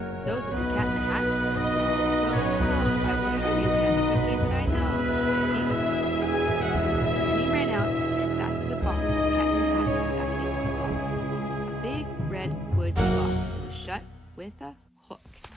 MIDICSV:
0, 0, Header, 1, 13, 480
1, 0, Start_track
1, 0, Tempo, 519031
1, 484, Time_signature, 4, 2, 24, 8
1, 13775, End_track
2, 0, Start_track
2, 0, Title_t, "Flute"
2, 0, Program_c, 0, 73
2, 239, Note_on_c, 0, 73, 89
2, 475, Note_on_c, 0, 71, 97
2, 489, Note_off_c, 0, 73, 0
2, 1431, Note_off_c, 0, 71, 0
2, 1437, Note_on_c, 0, 75, 109
2, 2154, Note_on_c, 0, 73, 98
2, 2168, Note_off_c, 0, 75, 0
2, 2407, Note_on_c, 0, 71, 98
2, 2421, Note_off_c, 0, 73, 0
2, 3122, Note_on_c, 0, 75, 109
2, 3136, Note_off_c, 0, 71, 0
2, 3351, Note_off_c, 0, 75, 0
2, 3357, Note_on_c, 0, 75, 114
2, 3838, Note_on_c, 0, 71, 97
2, 3852, Note_off_c, 0, 75, 0
2, 4080, Note_off_c, 0, 71, 0
2, 4319, Note_on_c, 0, 71, 109
2, 5283, Note_on_c, 0, 76, 108
2, 5297, Note_off_c, 0, 71, 0
2, 5746, Note_off_c, 0, 76, 0
2, 5752, Note_on_c, 0, 80, 109
2, 6117, Note_on_c, 0, 78, 104
2, 6130, Note_off_c, 0, 80, 0
2, 6224, Note_off_c, 0, 78, 0
2, 6230, Note_on_c, 0, 76, 105
2, 7174, Note_off_c, 0, 76, 0
2, 7201, Note_on_c, 0, 76, 94
2, 7905, Note_off_c, 0, 76, 0
2, 8157, Note_on_c, 0, 75, 108
2, 9080, Note_off_c, 0, 75, 0
2, 9114, Note_on_c, 0, 73, 77
2, 10077, Note_on_c, 0, 68, 69
2, 10091, Note_off_c, 0, 73, 0
2, 11517, Note_off_c, 0, 68, 0
2, 11995, Note_on_c, 0, 78, 84
2, 12264, Note_off_c, 0, 78, 0
2, 13775, End_track
3, 0, Start_track
3, 0, Title_t, "Violin section"
3, 0, Program_c, 1, 48
3, 228, Note_on_c, 1, 73, 90
3, 459, Note_off_c, 1, 73, 0
3, 469, Note_on_c, 1, 71, 109
3, 1436, Note_off_c, 1, 71, 0
3, 1447, Note_on_c, 1, 75, 115
3, 2150, Note_off_c, 1, 75, 0
3, 2161, Note_on_c, 1, 73, 104
3, 2397, Note_off_c, 1, 73, 0
3, 2398, Note_on_c, 1, 71, 106
3, 3114, Note_on_c, 1, 75, 112
3, 3120, Note_off_c, 1, 71, 0
3, 3346, Note_off_c, 1, 75, 0
3, 3357, Note_on_c, 1, 75, 116
3, 3829, Note_off_c, 1, 75, 0
3, 3849, Note_on_c, 1, 71, 97
3, 4085, Note_off_c, 1, 71, 0
3, 4316, Note_on_c, 1, 71, 122
3, 5241, Note_off_c, 1, 71, 0
3, 5272, Note_on_c, 1, 76, 115
3, 5746, Note_off_c, 1, 76, 0
3, 5751, Note_on_c, 1, 80, 116
3, 6108, Note_off_c, 1, 80, 0
3, 6111, Note_on_c, 1, 78, 95
3, 6233, Note_off_c, 1, 78, 0
3, 6235, Note_on_c, 1, 76, 112
3, 7183, Note_off_c, 1, 76, 0
3, 7194, Note_on_c, 1, 76, 101
3, 7901, Note_off_c, 1, 76, 0
3, 8154, Note_on_c, 1, 75, 123
3, 9078, Note_off_c, 1, 75, 0
3, 9119, Note_on_c, 1, 73, 83
3, 10059, Note_off_c, 1, 73, 0
3, 10071, Note_on_c, 1, 68, 87
3, 11485, Note_off_c, 1, 68, 0
3, 11996, Note_on_c, 1, 78, 98
3, 12264, Note_off_c, 1, 78, 0
3, 13775, End_track
4, 0, Start_track
4, 0, Title_t, "Violin section"
4, 0, Program_c, 2, 48
4, 243, Note_on_c, 2, 73, 94
4, 466, Note_off_c, 2, 73, 0
4, 476, Note_on_c, 2, 71, 101
4, 1420, Note_off_c, 2, 71, 0
4, 1441, Note_on_c, 2, 75, 110
4, 2157, Note_on_c, 2, 73, 96
4, 2161, Note_off_c, 2, 75, 0
4, 2400, Note_off_c, 2, 73, 0
4, 2402, Note_on_c, 2, 71, 102
4, 3108, Note_off_c, 2, 71, 0
4, 3124, Note_on_c, 2, 75, 105
4, 3343, Note_off_c, 2, 75, 0
4, 3354, Note_on_c, 2, 75, 107
4, 3828, Note_off_c, 2, 75, 0
4, 3831, Note_on_c, 2, 71, 90
4, 4076, Note_off_c, 2, 71, 0
4, 4312, Note_on_c, 2, 71, 118
4, 5239, Note_off_c, 2, 71, 0
4, 5273, Note_on_c, 2, 76, 103
4, 5749, Note_on_c, 2, 80, 109
4, 5756, Note_off_c, 2, 76, 0
4, 6113, Note_on_c, 2, 78, 91
4, 6114, Note_off_c, 2, 80, 0
4, 6234, Note_on_c, 2, 76, 112
4, 6236, Note_off_c, 2, 78, 0
4, 7176, Note_off_c, 2, 76, 0
4, 7199, Note_on_c, 2, 76, 95
4, 7904, Note_off_c, 2, 76, 0
4, 8169, Note_on_c, 2, 75, 106
4, 9086, Note_off_c, 2, 75, 0
4, 9120, Note_on_c, 2, 73, 81
4, 10077, Note_on_c, 2, 68, 78
4, 10078, Note_off_c, 2, 73, 0
4, 11488, Note_off_c, 2, 68, 0
4, 11991, Note_on_c, 2, 78, 92
4, 12262, Note_off_c, 2, 78, 0
4, 13775, End_track
5, 0, Start_track
5, 0, Title_t, "Trumpet"
5, 0, Program_c, 3, 56
5, 240, Note_on_c, 3, 73, 89
5, 477, Note_on_c, 3, 71, 106
5, 491, Note_off_c, 3, 73, 0
5, 1439, Note_on_c, 3, 75, 117
5, 1452, Note_off_c, 3, 71, 0
5, 2156, Note_on_c, 3, 73, 99
5, 2170, Note_off_c, 3, 75, 0
5, 2394, Note_off_c, 3, 73, 0
5, 2400, Note_on_c, 3, 71, 116
5, 3116, Note_on_c, 3, 75, 100
5, 3130, Note_off_c, 3, 71, 0
5, 3351, Note_off_c, 3, 75, 0
5, 3356, Note_on_c, 3, 75, 107
5, 3831, Note_on_c, 3, 71, 90
5, 3845, Note_off_c, 3, 75, 0
5, 4076, Note_off_c, 3, 71, 0
5, 4314, Note_on_c, 3, 71, 117
5, 5278, Note_on_c, 3, 76, 108
5, 5292, Note_off_c, 3, 71, 0
5, 5754, Note_on_c, 3, 80, 114
5, 5768, Note_off_c, 3, 76, 0
5, 6115, Note_on_c, 3, 78, 104
5, 6128, Note_off_c, 3, 80, 0
5, 6233, Note_off_c, 3, 78, 0
5, 6238, Note_on_c, 3, 76, 125
5, 7179, Note_off_c, 3, 76, 0
5, 7201, Note_on_c, 3, 76, 94
5, 7905, Note_off_c, 3, 76, 0
5, 8147, Note_on_c, 3, 75, 126
5, 9114, Note_on_c, 3, 73, 93
5, 9128, Note_off_c, 3, 75, 0
5, 10063, Note_off_c, 3, 73, 0
5, 10069, Note_on_c, 3, 68, 79
5, 11484, Note_off_c, 3, 68, 0
5, 11993, Note_on_c, 3, 58, 101
5, 12195, Note_off_c, 3, 58, 0
5, 13775, End_track
6, 0, Start_track
6, 0, Title_t, "Viola section"
6, 0, Program_c, 4, 48
6, 0, Note_on_c, 4, 70, 76
6, 0, Note_on_c, 4, 73, 74
6, 454, Note_off_c, 4, 70, 0
6, 454, Note_off_c, 4, 73, 0
6, 492, Note_on_c, 4, 75, 92
6, 493, Note_on_c, 4, 71, 94
6, 4288, Note_off_c, 4, 75, 0
6, 4289, Note_off_c, 4, 71, 0
6, 4320, Note_on_c, 4, 76, 101
6, 4322, Note_on_c, 4, 68, 94
6, 8120, Note_off_c, 4, 76, 0
6, 8148, Note_off_c, 4, 68, 0
6, 8158, Note_on_c, 4, 64, 84
6, 8159, Note_on_c, 4, 68, 88
6, 11776, Note_off_c, 4, 64, 0
6, 11777, Note_off_c, 4, 68, 0
6, 11997, Note_on_c, 4, 58, 96
6, 12003, Note_on_c, 4, 70, 95
6, 12265, Note_off_c, 4, 58, 0
6, 12268, Note_off_c, 4, 70, 0
6, 13775, End_track
7, 0, Start_track
7, 0, Title_t, "Woodwind section"
7, 0, Program_c, 5, 71
7, 0, Note_on_c, 5, 61, 89
7, 0, Note_on_c, 5, 66, 87
7, 0, Note_on_c, 5, 70, 87
7, 0, Note_on_c, 5, 78, 82
7, 443, Note_off_c, 5, 70, 0
7, 444, Note_off_c, 5, 61, 0
7, 444, Note_off_c, 5, 66, 0
7, 444, Note_off_c, 5, 78, 0
7, 475, Note_on_c, 5, 71, 107
7, 479, Note_on_c, 5, 66, 101
7, 479, Note_on_c, 5, 78, 102
7, 481, Note_on_c, 5, 63, 97
7, 4282, Note_off_c, 5, 66, 0
7, 4282, Note_off_c, 5, 78, 0
7, 4303, Note_off_c, 5, 71, 0
7, 4312, Note_on_c, 5, 68, 114
7, 4314, Note_on_c, 5, 71, 117
7, 4315, Note_on_c, 5, 76, 117
7, 4318, Note_on_c, 5, 64, 116
7, 4320, Note_off_c, 5, 63, 0
7, 8117, Note_off_c, 5, 71, 0
7, 8144, Note_off_c, 5, 68, 0
7, 8151, Note_on_c, 5, 80, 103
7, 8152, Note_on_c, 5, 73, 93
7, 8155, Note_off_c, 5, 76, 0
7, 8156, Note_off_c, 5, 64, 0
7, 8156, Note_on_c, 5, 52, 101
7, 8156, Note_on_c, 5, 68, 98
7, 11719, Note_off_c, 5, 52, 0
7, 11719, Note_off_c, 5, 68, 0
7, 11754, Note_off_c, 5, 73, 0
7, 11754, Note_off_c, 5, 80, 0
7, 11983, Note_on_c, 5, 73, 105
7, 11988, Note_on_c, 5, 66, 111
7, 11989, Note_on_c, 5, 70, 114
7, 11989, Note_on_c, 5, 78, 109
7, 12189, Note_off_c, 5, 73, 0
7, 12192, Note_off_c, 5, 66, 0
7, 12193, Note_off_c, 5, 70, 0
7, 12193, Note_off_c, 5, 78, 0
7, 13775, End_track
8, 0, Start_track
8, 0, Title_t, "French horn section"
8, 0, Program_c, 6, 60
8, 240, Note_on_c, 6, 61, 104
8, 465, Note_off_c, 6, 61, 0
8, 480, Note_on_c, 6, 59, 124
8, 1422, Note_off_c, 6, 59, 0
8, 1432, Note_on_c, 6, 63, 116
8, 2154, Note_on_c, 6, 61, 111
8, 2157, Note_off_c, 6, 63, 0
8, 2398, Note_off_c, 6, 61, 0
8, 2398, Note_on_c, 6, 59, 127
8, 3105, Note_off_c, 6, 59, 0
8, 3122, Note_on_c, 6, 63, 127
8, 3353, Note_off_c, 6, 63, 0
8, 3364, Note_on_c, 6, 63, 126
8, 3833, Note_off_c, 6, 63, 0
8, 3844, Note_on_c, 6, 59, 98
8, 4078, Note_off_c, 6, 59, 0
8, 4334, Note_on_c, 6, 59, 127
8, 5249, Note_off_c, 6, 59, 0
8, 5287, Note_on_c, 6, 64, 126
8, 5763, Note_off_c, 6, 64, 0
8, 5767, Note_on_c, 6, 68, 123
8, 6123, Note_off_c, 6, 68, 0
8, 6136, Note_on_c, 6, 66, 104
8, 6237, Note_on_c, 6, 64, 119
8, 6245, Note_off_c, 6, 66, 0
8, 7178, Note_off_c, 6, 64, 0
8, 7199, Note_on_c, 6, 64, 112
8, 7904, Note_off_c, 6, 64, 0
8, 8162, Note_on_c, 6, 63, 115
8, 9082, Note_off_c, 6, 63, 0
8, 9121, Note_on_c, 6, 61, 99
8, 10079, Note_off_c, 6, 61, 0
8, 10086, Note_on_c, 6, 56, 88
8, 11493, Note_off_c, 6, 56, 0
8, 12003, Note_on_c, 6, 66, 106
8, 12202, Note_off_c, 6, 66, 0
8, 13775, End_track
9, 0, Start_track
9, 0, Title_t, "Cello section"
9, 0, Program_c, 7, 48
9, 0, Note_on_c, 7, 42, 83
9, 449, Note_off_c, 7, 42, 0
9, 479, Note_on_c, 7, 47, 94
9, 4319, Note_off_c, 7, 47, 0
9, 4329, Note_on_c, 7, 40, 112
9, 8162, Note_off_c, 7, 40, 0
9, 8171, Note_on_c, 7, 37, 91
9, 11820, Note_off_c, 7, 37, 0
9, 11997, Note_on_c, 7, 42, 114
9, 12265, Note_off_c, 7, 42, 0
9, 13775, End_track
10, 0, Start_track
10, 0, Title_t, "Double bass section"
10, 0, Program_c, 8, 48
10, 0, Note_on_c, 8, 30, 82
10, 449, Note_off_c, 8, 30, 0
10, 490, Note_on_c, 8, 35, 92
10, 4324, Note_off_c, 8, 35, 0
10, 4326, Note_on_c, 8, 28, 106
10, 8159, Note_on_c, 8, 37, 94
10, 8160, Note_off_c, 8, 28, 0
10, 11814, Note_off_c, 8, 37, 0
10, 12001, Note_on_c, 8, 30, 105
10, 12267, Note_off_c, 8, 30, 0
10, 13775, End_track
11, 0, Start_track
11, 0, Title_t, "Tuba"
11, 0, Program_c, 10, 58
11, 0, Note_on_c, 10, 30, 77
11, 482, Note_on_c, 10, 35, 88
11, 496, Note_off_c, 10, 30, 0
11, 4318, Note_on_c, 10, 28, 95
11, 4332, Note_off_c, 10, 35, 0
11, 8161, Note_on_c, 10, 37, 90
11, 8175, Note_off_c, 10, 28, 0
11, 11815, Note_off_c, 10, 37, 0
11, 11999, Note_on_c, 10, 30, 107
11, 12200, Note_off_c, 10, 30, 0
11, 13775, End_track
12, 0, Start_track
12, 0, Title_t, "Taiko and cinematic ensemble drums"
12, 239, Note_on_c, 9, 45, 57
12, 332, Note_off_c, 9, 45, 0
12, 481, Note_on_c, 9, 41, 108
12, 574, Note_off_c, 9, 41, 0
12, 724, Note_on_c, 9, 45, 55
12, 816, Note_off_c, 9, 45, 0
12, 1443, Note_on_c, 9, 45, 60
12, 1535, Note_off_c, 9, 45, 0
12, 2165, Note_on_c, 9, 45, 61
12, 2258, Note_off_c, 9, 45, 0
12, 2402, Note_on_c, 9, 41, 106
12, 2494, Note_off_c, 9, 41, 0
12, 2643, Note_on_c, 9, 45, 59
12, 2735, Note_off_c, 9, 45, 0
12, 3362, Note_on_c, 9, 45, 64
12, 3454, Note_off_c, 9, 45, 0
12, 3603, Note_on_c, 9, 47, 99
12, 3695, Note_off_c, 9, 47, 0
12, 3840, Note_on_c, 9, 45, 97
12, 3933, Note_off_c, 9, 45, 0
12, 4079, Note_on_c, 9, 43, 107
12, 4171, Note_off_c, 9, 43, 0
12, 4320, Note_on_c, 9, 41, 105
12, 4412, Note_off_c, 9, 41, 0
12, 4559, Note_on_c, 9, 45, 60
12, 4652, Note_off_c, 9, 45, 0
12, 5277, Note_on_c, 9, 45, 65
12, 5369, Note_off_c, 9, 45, 0
12, 5997, Note_on_c, 9, 45, 59
12, 6089, Note_off_c, 9, 45, 0
12, 6238, Note_on_c, 9, 41, 109
12, 6331, Note_off_c, 9, 41, 0
12, 6480, Note_on_c, 9, 45, 59
12, 6573, Note_off_c, 9, 45, 0
12, 7202, Note_on_c, 9, 45, 63
12, 7294, Note_off_c, 9, 45, 0
12, 7921, Note_on_c, 9, 45, 63
12, 8013, Note_off_c, 9, 45, 0
12, 8163, Note_on_c, 9, 41, 110
12, 8255, Note_off_c, 9, 41, 0
12, 8403, Note_on_c, 9, 45, 58
12, 8496, Note_off_c, 9, 45, 0
12, 9118, Note_on_c, 9, 45, 68
12, 9210, Note_off_c, 9, 45, 0
12, 9835, Note_on_c, 9, 45, 54
12, 9928, Note_off_c, 9, 45, 0
12, 10076, Note_on_c, 9, 41, 100
12, 10169, Note_off_c, 9, 41, 0
12, 10319, Note_on_c, 9, 45, 54
12, 10412, Note_off_c, 9, 45, 0
12, 11037, Note_on_c, 9, 45, 64
12, 11129, Note_off_c, 9, 45, 0
12, 11277, Note_on_c, 9, 47, 86
12, 11369, Note_off_c, 9, 47, 0
12, 11517, Note_on_c, 9, 47, 91
12, 11609, Note_off_c, 9, 47, 0
12, 11760, Note_on_c, 9, 43, 100
12, 11853, Note_off_c, 9, 43, 0
12, 11998, Note_on_c, 9, 43, 92
12, 12090, Note_off_c, 9, 43, 0
12, 13775, End_track
13, 0, Start_track
13, 0, Title_t, "Drums"
13, 11994, Note_on_c, 9, 35, 83
13, 11994, Note_on_c, 9, 49, 77
13, 12087, Note_off_c, 9, 35, 0
13, 12087, Note_off_c, 9, 49, 0
13, 13775, End_track
0, 0, End_of_file